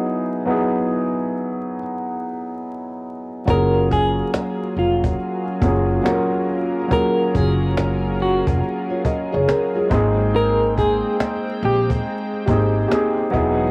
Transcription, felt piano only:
0.00 0.35 F#3 medium
0.00 0.36 B3 medium
0.00 0.36 D#4 medium
0.00 0.37 E4 medium
0.00 0.37 G#4 loud
0.46 1.76 F#3 medium
0.46 1.77 B3 medium
0.46 1.77 D#4 medium
0.46 1.78 E4 medium
0.50 1.79 G#4 medium
3.45 4.76 F#3 medium
3.45 4.77 A#3 medium
3.45 4.77 C#4 medium
3.45 4.78 F4 medium
3.50 4.79 G#4 medium
5.61 5.97 F#3 medium
5.61 5.98 A#3 medium
5.61 5.98 C#4 medium
5.61 5.99 F4 medium
5.65 5.99 G#4 medium
6.02 6.75 F#3 medium
6.02 6.76 A#3 medium
6.02 6.76 C#4 medium
6.02 6.77 F4 medium
6.07 6.77 A#4 medium
6.88 8.19 F#3 medium
6.88 8.20 A#3 medium
6.88 8.20 C#4 medium
6.88 8.21 F4 medium
6.93 8.21 G#4 medium
9.05 9.32 D#5 medium
9.34 9.47 C#5 medium
9.48 9.74 A#4 medium
9.77 9.92 G#4 medium
9.89 11.30 G#3 loud
9.89 11.30 A#3 medium
9.89 11.31 C4 medium
9.89 11.32 D#4 medium
9.94 11.32 G#4 loud
12.46 12.83 A#3 medium
12.46 12.84 C4 medium
12.46 12.84 D#4 medium
12.46 12.83 G4 medium
12.51 12.85 G#4 medium
12.88 13.33 A#3 medium
12.88 13.33 C4 medium
12.88 13.31 D#4 medium
12.88 13.32 G4 medium
12.93 13.34 G#4 loud
13.31 13.71 F#3 loud
13.31 13.71 B3 medium
13.31 13.71 D#4 loud
13.31 13.71 E4 loud
13.35 13.71 G#4 loud

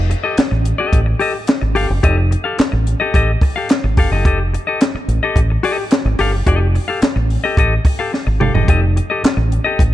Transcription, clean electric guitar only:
0.10 muted clean electric guitar stroke soft
0.24 0.37 G4 medium
0.24 0.37 A4 medium
0.24 0.36 D#5 medium
0.51 muted clean electric guitar stroke soft
0.78 1.00 G4 medium
0.78 1.00 A4 medium
0.78 0.99 D#5 medium
1.06 muted clean electric guitar stroke medium
1.19 1.36 G4 medium
1.19 1.34 A4 medium
1.19 1.33 D#5 medium
1.34 muted clean electric guitar stroke soft
1.61 muted clean electric guitar stroke soft
1.75 1.92 G4 medium
1.75 1.89 A4 medium
1.75 1.89 F5 medium
1.89 muted clean electric guitar stroke soft
2.03 2.19 G4 medium
2.03 2.18 A4 medium
2.03 2.16 D#5 medium
2.17 muted clean electric guitar stroke medium
2.31 muted clean electric guitar stroke soft
2.44 2.57 G4 soft
2.44 2.58 A4 medium
2.44 2.57 F5 medium
2.58 muted clean electric guitar stroke soft
2.72 muted clean electric guitar stroke soft
3.00 3.13 G4 medium
3.00 3.14 A4 medium
3.00 3.14 D#5 medium
3.14 3.30 G4 medium
3.14 3.31 A4 medium
3.14 3.31 D#5 loud
3.42 muted clean electric guitar stroke soft
3.56 3.69 G4 soft
3.56 3.69 A4 soft
3.56 3.68 F5 medium
3.70 muted clean electric guitar stroke soft
3.84 muted clean electric guitar stroke soft
3.98 4.10 G4 medium
3.98 4.11 A4 medium
3.98 4.11 F5 medium
4.12 4.24 G4 soft
4.12 4.24 A4 medium
4.12 4.24 D#5 medium
4.25 4.41 G4 medium
4.25 4.39 A4 medium
4.25 4.38 D#5 medium
4.40 muted clean electric guitar stroke medium
4.54 muted clean electric guitar stroke soft
4.67 4.80 G4 soft
4.67 4.80 A4 medium
4.67 4.79 D#5 medium
4.81 muted clean electric guitar stroke soft
4.96 muted clean electric guitar stroke medium
5.23 5.39 G4 medium
5.23 5.39 A4 medium
5.23 5.38 D#5 medium
5.50 muted clean electric guitar stroke soft
5.63 5.83 G4 loud
5.63 5.78 A4 medium
5.63 5.77 D#5 medium
5.78 muted clean electric guitar stroke medium
6.06 muted clean electric guitar stroke soft
6.19 6.35 G4 medium
6.19 6.33 A4 loud
6.19 6.33 F5 medium
6.33 muted clean electric guitar stroke soft
6.47 6.67 G4 medium
6.47 6.60 A4 medium
6.47 6.59 D#5 loud
6.60 muted clean electric guitar stroke soft
6.75 muted clean electric guitar stroke soft
6.88 7.00 G4 medium
6.88 7.01 A4 medium
6.88 7.00 F5 medium
7.02 muted clean electric guitar stroke soft
7.16 muted clean electric guitar stroke soft
7.44 7.56 G4 medium
7.44 7.57 A4 medium
7.44 7.58 D#5 medium
7.57 7.73 G4 medium
7.57 7.74 A4 medium
7.57 7.74 D#5 medium
7.85 muted clean electric guitar stroke medium
7.99 8.12 G4 soft
7.99 8.12 A4 medium
7.99 8.11 F5 medium
8.13 muted clean electric guitar stroke soft
8.27 muted clean electric guitar stroke medium
8.40 8.53 G4 medium
8.40 8.53 A4 medium
8.40 8.54 F5 medium
8.54 8.67 G4 soft
8.54 8.67 A4 soft
8.54 8.67 D#5 medium
8.68 8.84 G4 medium
8.68 8.82 A4 medium
8.68 8.81 D#5 medium
8.82 muted clean electric guitar stroke soft
8.96 muted clean electric guitar stroke soft
9.10 9.23 G4 soft
9.10 9.23 A4 medium
9.10 9.22 D#5 medium
9.24 muted clean electric guitar stroke soft
9.37 muted clean electric guitar stroke medium
9.64 9.82 G4 medium
9.64 9.81 A4 medium
9.64 9.81 D#5 medium

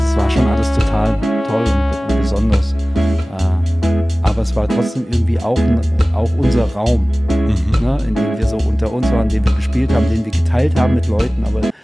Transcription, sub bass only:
0.00 0.33 C#2 loud
0.36 0.77 C#2 medium
0.79 1.20 G#1 medium
1.66 1.91 C#2 medium
2.09 2.34 B1 medium
2.36 2.52 B1 medium
2.52 2.93 C#2 medium
2.96 3.21 D#2 loud
3.39 3.80 E2 loud
3.83 4.24 E2 medium
4.26 4.67 B1 medium
5.12 5.38 E2 medium
5.56 5.81 D#2 loud
5.83 5.99 D#2 medium
5.99 6.40 E2 loud
6.43 6.68 B1 loud
6.86 7.27 C#2 loud
7.30 7.71 C#2 medium
7.73 8.14 G#1 medium
8.59 8.85 C#2 medium
9.03 9.28 B1 medium
9.30 9.45 B1 medium
9.46 9.87 C#2 medium
9.89 10.15 D#2 loud
10.33 10.74 E2 loud
10.76 11.17 E2 medium
11.19 11.60 B1 loud

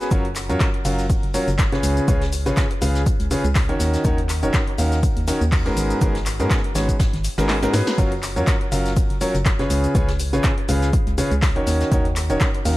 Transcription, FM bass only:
0.11 0.51 F#1 medium
0.49 0.57 F#2 loud
0.85 1.16 F#1 loud
1.23 1.38 F#1 medium
1.48 1.77 F#1 medium
1.83 2.00 C#2 medium
2.08 2.48 C#2 loud
2.46 2.53 G#1 loud
2.82 3.12 C#2 loud
3.20 3.35 C#2 medium
3.44 3.74 C#2 medium
3.80 3.97 D#2 medium
4.05 4.44 D#2 loud
4.43 4.50 D#1 loud
4.78 5.09 D#2 loud
5.17 5.32 D#2 medium
5.41 5.71 D#2 medium
5.77 5.94 G#1 medium
6.01 6.41 G#1 medium
6.40 6.47 G#2 loud
6.75 7.06 G#1 loud
7.13 7.29 G#1 medium
7.38 7.68 G#1 loud
7.74 7.82 G#2 medium
7.98 8.38 F#1 loud
8.36 8.44 F#2 loud
8.72 9.03 F#1 loud
9.10 9.25 F#1 medium
9.35 9.64 F#1 medium
9.70 9.87 C#2 medium
9.95 10.35 C#2 loud
10.33 10.40 G#1 loud
10.69 10.99 C#2 loud
11.07 11.22 C#2 medium
11.31 11.61 C#2 medium
11.67 11.84 D#2 medium
11.92 12.31 D#2 medium
12.30 12.37 D#1 loud
12.65 12.77 D#2 loud

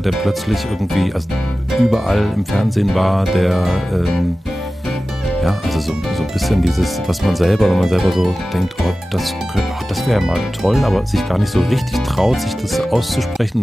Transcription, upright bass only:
0.00 0.10 A1 medium
0.11 0.50 E2 medium
0.51 0.89 D2 medium
0.90 1.28 E2 medium
1.29 1.68 C2 medium
1.68 2.07 D2 medium
2.08 2.47 E2 medium
2.48 2.86 B2 medium
2.87 3.26 A2 medium
3.26 3.65 G2 medium
3.66 4.04 C2 medium
4.05 4.44 E2 medium
4.45 4.83 D2 medium
4.84 5.22 C2 medium
5.23 5.46 F1 medium
5.49 muted upright bass stroke soft
5.63 6.01 G1 medium
6.02 6.25 A1 medium
6.26 muted upright bass stroke soft
6.41 6.80 C2 loud
6.81 7.20 D2 medium
7.20 7.59 F2 medium
7.59 7.98 A2 loud
8.00 8.38 E2 loud
8.39 8.62 G2 medium
8.63 muted upright bass stroke soft
8.78 9.17 F2 medium
9.18 9.56 E2 medium
9.56 9.95 D2 medium
9.96 10.34 C2 medium
10.35 10.73 A1 medium
10.75 11.13 G#1 medium
11.14 11.52 A1 loud
11.53 11.90 B1 medium
11.91 12.30 C2 medium
12.30 12.69 D2 loud
12.70 13.08 E2 loud
13.09 13.36 F2 medium

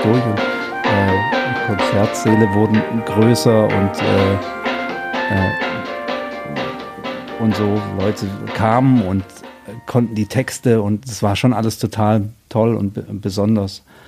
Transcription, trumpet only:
0.00 0.35 D5 medium
0.38 0.74 F5 loud
0.72 0.86 G5 loud
0.84 1.09 A5 loud
1.08 1.34 A#5 loud
1.33 1.71 G5 loud
1.69 1.83 F5 loud
1.81 2.18 D5 medium
2.17 2.27 F5 medium
2.28 2.72 A#5 loud
4.19 4.44 D#5 medium
4.42 4.93 F5 loud
4.91 5.17 G5 loud
5.16 5.38 A5 loud
5.40 5.65 A5 loud
5.64 5.89 F5 loud
5.87 6.81 D5 medium
8.02 8.17 D#5 medium
8.18 8.25 G5 medium
8.24 8.72 F5 medium
8.72 8.97 G5 medium
8.95 9.46 F5 loud
9.45 9.70 A5 medium
9.68 11.35 A#5 loud

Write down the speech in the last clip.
durch und äh, die Konzertsäle wurden größer und, äh, äh, und so Leute kamen und konnten die Texte und es war schon alles total toll und besonders.